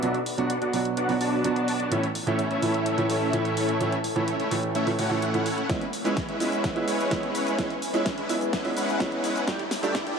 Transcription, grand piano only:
0.02 0.14 B2 medium
0.02 0.14 F#3 medium
0.02 0.14 B3 medium
0.02 0.14 D4 medium
0.02 0.14 F#4 loud
0.37 0.49 B2 loud
0.37 0.49 F#3 medium
0.37 0.49 B3 medium
0.37 0.49 D4 medium
0.37 0.50 F#4 loud
0.73 1.06 B2 medium
0.73 1.06 F#3 medium
0.73 1.06 B3 medium
0.73 1.06 D4 medium
0.73 1.06 F#4 medium
1.08 1.41 B2 medium
1.08 1.41 F#3 medium
1.08 1.42 B3 medium
1.08 1.42 D4 medium
1.08 1.42 F#4 loud
1.44 1.88 B2 loud
1.44 1.89 F#3 medium
1.44 1.89 B3 medium
1.44 1.89 D4 medium
1.44 1.89 F#4 loud
1.91 2.03 A2 medium
1.91 2.03 E3 medium
1.91 2.03 A3 medium
1.91 2.03 C#4 medium
1.91 2.03 E4 loud
2.26 2.38 A2 loud
2.26 2.38 E3 medium
2.26 2.38 A3 medium
2.26 2.38 C#4 medium
2.26 2.39 E4 loud
2.62 2.95 A2 medium
2.62 2.95 E3 medium
2.62 2.95 A3 medium
2.62 2.95 C#4 medium
2.62 2.95 E4 loud
2.97 3.30 A2 medium
2.97 3.30 E3 medium
2.97 3.31 A3 medium
2.97 3.31 C#4 medium
2.97 3.31 E4 loud
3.33 3.77 A2 loud
3.33 3.78 E3 medium
3.33 3.78 A3 medium
3.33 3.78 C#4 medium
3.33 3.78 E4 loud
3.80 3.91 A2 medium
3.80 3.92 E3 medium
3.80 3.92 A3 medium
3.80 3.92 C#4 medium
3.80 3.92 E4 loud
4.15 4.27 A2 loud
4.15 4.27 E3 medium
4.15 4.27 A3 medium
4.15 4.27 C#4 medium
4.15 4.28 E4 loud
4.51 4.84 A2 medium
4.51 4.84 E3 medium
4.51 4.84 A3 medium
4.51 4.84 C#4 medium
4.51 4.84 E4 medium
4.86 4.96 A2 medium
4.86 4.96 E3 medium
4.86 4.96 A3 medium
4.86 4.96 C#4 medium
4.86 4.97 E4 loud
4.98 5.08 A2 medium
4.98 5.09 E3 medium
4.98 5.09 A3 medium
4.98 5.09 C#4 medium
4.98 5.09 F#4 medium
5.10 5.31 A2 medium
5.10 5.31 E3 medium
5.10 5.31 A3 medium
5.10 5.31 C#4 medium
5.10 5.32 E4 medium
5.33 5.45 A2 medium
5.33 5.45 E3 medium
5.33 5.45 A3 medium
5.33 5.46 C#4 medium
5.33 5.46 E4 medium
5.69 5.80 G#3 medium
5.69 5.81 B3 medium
5.69 5.81 C#4 medium
5.69 5.81 E4 loud
6.04 6.16 G#3 loud
6.04 6.16 B3 medium
6.04 6.16 C#4 medium
6.04 6.16 E4 loud
6.40 6.73 G#3 medium
6.40 6.73 B3 medium
6.40 6.73 C#4 medium
6.40 6.73 E4 medium
6.75 7.08 G#3 medium
6.75 7.08 B3 medium
6.75 7.09 C#4 medium
6.75 7.09 E4 loud
7.11 7.55 G#3 loud
7.11 7.56 B3 medium
7.11 7.56 C#4 medium
7.11 7.56 E4 loud
7.58 7.69 G#3 medium
7.58 7.70 B3 medium
7.58 7.70 C#4 medium
7.58 7.70 E4 loud
7.93 8.05 G#3 loud
7.93 8.05 B3 medium
7.93 8.05 C#4 medium
7.93 8.05 E4 loud
8.29 8.62 G#3 medium
8.29 8.62 B3 medium
8.29 8.62 C#4 medium
8.29 8.62 E4 medium
8.64 8.97 G#3 medium
8.64 8.97 B3 medium
8.64 8.98 C#4 medium
8.64 8.98 E4 loud
9.00 9.44 G#3 loud
9.00 9.45 B3 medium
9.00 9.45 C#4 medium
9.00 9.45 E4 loud
9.47 9.58 G2 medium
9.47 9.59 G3 medium
9.47 9.59 A3 medium
9.47 9.59 D4 medium
9.47 9.59 G4 loud
9.82 9.94 G2 loud
9.82 9.94 G3 medium
9.82 9.94 A3 medium
9.82 9.94 D4 medium
9.82 9.94 G4 loud

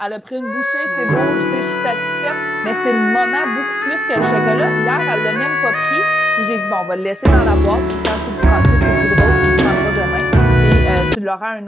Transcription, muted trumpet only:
0.38 1.17 C#5 medium
1.15 2.31 B4 medium
2.29 2.68 A4 medium
2.66 3.46 F#4 medium
3.44 3.84 G#4 medium
3.82 4.19 A4 medium
4.21 4.60 F#4 medium
4.59 4.96 A4 medium
4.98 5.37 B4 medium
5.36 5.76 C#5 medium
5.74 6.88 D#5 medium
8.38 8.46 C5 medium
8.44 8.81 C#5 medium
8.82 9.54 C#5 loud
9.59 10.31 D5 medium
10.36 11.15 B4 medium

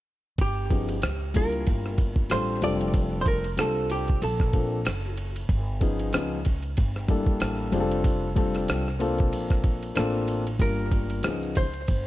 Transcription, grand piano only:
0.70 0.94 F3 medium
0.70 0.94 B3 medium
0.70 0.94 C#4 medium
0.70 0.95 D#4 medium
0.70 0.95 G#4 medium
1.34 2.24 G3 medium
1.34 2.25 A#3 soft
1.34 2.25 D4 medium
1.34 2.25 E4 medium
1.34 2.26 F4 medium
2.30 2.60 G3 medium
2.30 2.60 C4 medium
2.30 2.61 D4 medium
2.30 2.61 F4 medium
2.30 2.62 A4 medium
2.62 3.40 G3 medium
2.62 3.40 C4 medium
2.62 3.41 D4 medium
2.62 3.41 F4 medium
2.62 3.41 A4 medium
3.57 4.21 G3 medium
3.57 4.21 C4 medium
3.57 4.22 D4 medium
3.57 4.22 F4 medium
3.57 4.22 A4 medium
4.53 4.77 A#3 medium
4.53 4.77 C4 medium
4.53 4.77 D4 medium
4.53 4.78 F4 medium
4.53 4.78 A4 medium
5.80 6.11 F3 medium
5.80 6.12 B3 medium
5.80 6.12 C#4 medium
5.80 6.12 D#4 medium
5.80 6.13 G#4 medium
6.12 6.37 F3 medium
6.12 6.37 B3 medium
6.12 6.37 C#4 medium
6.12 6.37 D#4 medium
6.12 6.38 G#4 medium
7.08 7.70 G3 medium
7.08 7.73 A#3 medium
7.08 7.71 D4 medium
7.08 7.73 E4 medium
7.08 7.73 A4 medium
7.72 8.25 G3 medium
7.72 8.25 C4 medium
7.72 8.26 D4 medium
7.72 8.26 F4 medium
7.72 7.81 G#4 medium
7.80 8.30 A4 medium
8.35 8.83 G3 medium
8.35 8.83 C4 medium
8.35 8.83 D4 medium
8.35 8.83 F4 medium
8.35 8.84 A4 medium
8.99 9.90 A#3 medium
8.99 9.90 C4 medium
8.99 9.91 D4 medium
8.99 9.91 F4 medium
8.99 9.91 A4 medium
9.95 10.42 A#3 medium
9.95 10.42 C4 medium
9.95 10.43 D4 medium
9.95 10.43 F4 medium
9.95 10.43 A4 medium
10.59 11.23 G3 medium
10.59 11.24 A#3 medium
10.59 11.24 D4 medium
10.59 11.24 F4 medium
10.59 11.24 A#4 medium
11.23 11.63 F3 medium
11.23 11.63 B3 medium
11.23 11.63 C#4 medium
11.23 11.63 D#4 medium
11.23 11.64 G#4 medium

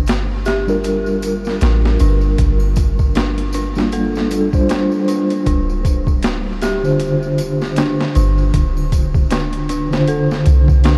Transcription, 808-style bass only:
0.00 1.59 G1 medium
1.62 1.97 A1 medium
2.01 2.35 G1 loud
2.38 4.88 G1 medium
5.46 7.95 D1 medium
8.16 8.51 G1 medium
8.54 10.43 D1 loud
10.47 10.98 C2 loud

